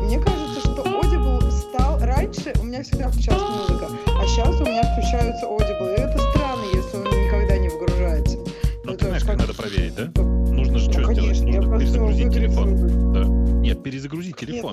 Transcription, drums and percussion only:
0.09 closed hi-hat soft
0.09 cabasa medium
0.27 kick loud
0.27 snare loud
0.27 closed hi-hat medium
0.27 long guiro medium
0.47 cabasa soft
0.65 kick loud
0.65 open hi-hat medium
0.85 closed hi-hat soft
0.85 cabasa medium
1.03 kick loud
1.03 closed hi-hat loud
1.03 cabasa medium
1.41 kick loud
1.41 closed hi-hat medium
1.41 cabasa medium
1.60 closed hi-hat medium
1.60 cabasa medium
1.79 kick loud
1.79 snare loud
1.79 closed hi-hat loud
1.99 cabasa soft
2.17 kick loud
2.17 closed hi-hat medium
2.17 cabasa medium
2.37 snare medium
2.37 closed hi-hat medium
2.54 kick loud
2.54 closed hi-hat medium
2.54 cabasa medium
2.92 kick medium
2.92 closed hi-hat medium
2.92 cabasa soft
3.12 closed hi-hat soft
3.12 cabasa medium
3.30 kick loud
3.30 snare loud
3.30 closed hi-hat medium
3.30 long guiro medium
3.50 cabasa soft
3.68 kick loud
3.68 open hi-hat medium
3.88 closed hi-hat soft
3.88 cabasa medium
4.07 kick loud
4.07 closed hi-hat loud
4.07 cabasa medium
4.45 kick medium
4.45 closed hi-hat medium
4.45 cabasa soft
4.65 closed hi-hat medium
4.65 cabasa medium
4.83 kick loud
4.83 snare loud
4.83 closed hi-hat loud
5.03 snare medium
5.03 cabasa medium
5.21 kick loud
5.21 closed hi-hat medium
5.21 cabasa medium
5.40 closed hi-hat medium
5.59 kick loud
5.59 closed hi-hat medium
5.59 cabasa medium
5.97 kick medium
5.97 closed hi-hat medium
5.97 cabasa soft
6.17 closed hi-hat soft
6.17 cabasa medium
6.35 kick loud
6.35 snare loud
6.35 closed hi-hat medium
6.35 long guiro medium
6.56 cabasa soft
6.74 kick loud
6.74 open hi-hat medium
6.93 closed hi-hat medium
6.93 cabasa medium
7.12 kick loud
7.12 closed hi-hat loud
7.12 cabasa medium
7.50 kick loud
7.50 closed hi-hat medium
7.50 cabasa medium
7.69 closed hi-hat soft
7.69 cabasa medium
7.88 kick loud
7.88 snare loud
7.88 closed hi-hat loud
8.08 cabasa medium
8.26 kick loud
8.26 closed hi-hat medium
8.26 cabasa medium
8.45 snare medium
8.45 closed hi-hat soft
8.63 kick loud
8.63 closed hi-hat medium
8.63 cabasa medium
9.01 kick loud
9.01 closed hi-hat medium
9.01 cabasa soft
9.21 closed hi-hat soft
9.21 cabasa medium
9.39 kick loud
9.39 snare loud
9.39 closed hi-hat medium
9.39 long guiro medium
9.60 cabasa soft
9.78 kick loud
9.78 open hi-hat medium
9.97 closed hi-hat soft
9.97 cabasa medium
10.16 kick loud
10.16 cabasa medium

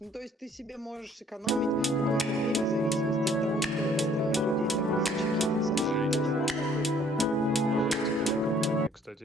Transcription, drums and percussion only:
1.49 closed hi-hat medium
1.84 closed hi-hat medium
2.20 finger snap loud
2.20 closed hi-hat medium
2.55 closed hi-hat medium
2.92 closed hi-hat medium
3.27 closed hi-hat medium
3.62 finger snap medium
3.62 closed hi-hat medium
3.99 closed hi-hat medium
4.34 closed hi-hat medium
4.70 closed hi-hat medium
5.06 finger snap loud
5.06 closed hi-hat medium
5.41 closed hi-hat medium
5.77 closed hi-hat medium
6.13 closed hi-hat medium
6.48 finger snap loud
6.48 closed hi-hat medium
6.85 closed hi-hat medium
7.20 closed hi-hat medium
7.56 closed hi-hat medium
7.91 finger snap loud
7.91 closed hi-hat medium
8.26 closed hi-hat medium
8.63 closed hi-hat medium

